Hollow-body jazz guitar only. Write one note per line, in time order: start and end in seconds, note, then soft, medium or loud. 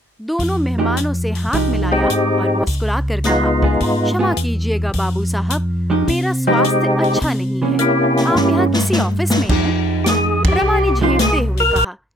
0.78 0.95 F3 soft
0.78 0.95 G#3 soft
0.78 0.95 D#4 soft
0.78 0.95 G4 soft
1.54 1.88 F3 soft
1.54 1.89 G#3 soft
1.54 1.89 D#4 soft
1.54 1.89 G4 soft
3.63 3.79 B3 medium
3.63 3.80 F4 medium
3.63 3.80 G#4 medium
4.19 4.36 B3 soft
4.19 4.36 F4 medium
4.19 4.36 G#4 medium
5.90 6.06 F3 soft
5.90 6.07 G#3 medium
5.90 6.07 D#4 medium
5.90 6.07 G4 soft
6.47 6.63 F3 soft
6.47 6.64 G#3 medium
6.47 6.64 D#4 medium
6.47 6.64 G4 medium
7.62 7.77 E3 soft
7.62 7.78 A#3 soft
7.62 7.78 C#4 soft
8.37 8.71 E3 soft
8.37 8.71 A#3 soft
8.37 8.71 C#4 medium
9.49 10.37 F3 soft
9.49 10.37 G#3 medium
9.49 10.37 D#4 medium
9.49 10.37 G4 medium
11.01 11.18 F3 medium
11.01 11.18 G#3 medium
11.01 11.18 D#4 medium
11.01 11.18 G4 medium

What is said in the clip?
दोनों मेहमानों से हाथ मिलाया और मुस्कुरा कर कहा, क्षमा कीजिएगा बाबू साहब, मेरा स्वास्थ्य अच्छा नहीं है। आप यहाँ किसी ऑफ़िस में हैं? रमा ने झेपते हुए कहा,